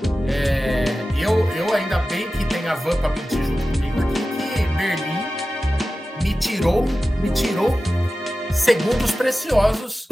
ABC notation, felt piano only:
X:1
M:4/4
L:1/16
Q:"Swing 16ths" 1/4=73
K:Fm
V:1 name="Felt piano"
[A,CEG]3 [A,CEG]12- [A,CEG] | [B,DFG]3 [B,DFG]12- [B,DFG] | [A,CEG]3 [A,CEG]12- [A,CEG] |]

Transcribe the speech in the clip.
É, eu, eu ainda bem que tem a Van para mentir junto comigo aqui, que Berlim me tirou, me tirou segundos preciosos.